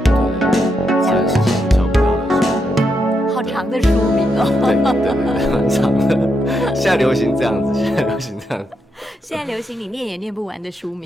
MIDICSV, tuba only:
0, 0, Header, 1, 2, 480
1, 0, Start_track
1, 0, Key_signature, 4, "minor"
1, 0, Tempo, 472441
1, 56, Time_signature, 4, 2, 24, 8
1, 10414, End_track
2, 0, Start_track
2, 0, Title_t, "Tuba"
2, 0, Program_c, 0, 58
2, 56, Note_on_c, 0, 30, 103
2, 146, Note_off_c, 0, 30, 0
2, 175, Note_on_c, 0, 30, 87
2, 266, Note_off_c, 0, 30, 0
2, 414, Note_on_c, 0, 30, 96
2, 505, Note_off_c, 0, 30, 0
2, 534, Note_on_c, 0, 30, 96
2, 625, Note_off_c, 0, 30, 0
2, 774, Note_on_c, 0, 30, 99
2, 865, Note_off_c, 0, 30, 0
2, 1136, Note_on_c, 0, 30, 96
2, 1226, Note_off_c, 0, 30, 0
2, 1257, Note_on_c, 0, 30, 97
2, 1347, Note_off_c, 0, 30, 0
2, 1494, Note_on_c, 0, 30, 97
2, 1585, Note_off_c, 0, 30, 0
2, 1737, Note_on_c, 0, 30, 94
2, 1827, Note_off_c, 0, 30, 0
2, 1977, Note_on_c, 0, 30, 101
2, 2067, Note_off_c, 0, 30, 0
2, 2096, Note_on_c, 0, 30, 88
2, 2186, Note_off_c, 0, 30, 0
2, 2336, Note_on_c, 0, 30, 87
2, 2426, Note_off_c, 0, 30, 0
2, 2455, Note_on_c, 0, 30, 90
2, 2546, Note_off_c, 0, 30, 0
2, 2694, Note_on_c, 0, 30, 84
2, 2785, Note_off_c, 0, 30, 0
2, 3896, Note_on_c, 0, 37, 96
2, 8286, Note_off_c, 0, 37, 0
2, 10414, End_track
0, 0, End_of_file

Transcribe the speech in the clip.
对对对。三十堂教不掉的社会课，好长的书名哦。对对对对， 蛮长的。现在流行这样子，现在流行这样子。现在流行你念也念不完的书名。